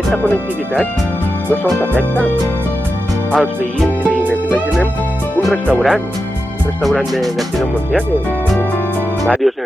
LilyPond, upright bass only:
\new Staff \with { instrumentName = "Upright bass" } { \clef bass \time 4/4 \key a \phrygian \tempo 4 = 128 bes,,2 f,8 f,8 r4 | c,2 g,8 g,8 r4 | f,2 c,8 c,8 r4 | a,,2 e,8 e,8 r4 |
\key c \major c,2 g,2 | }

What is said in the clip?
aquesta connectivitat no sols afecta als veïns i veïnes. Imaginem un restaurant, un restaurant d'aquí de, de Montsià, que tenim diverses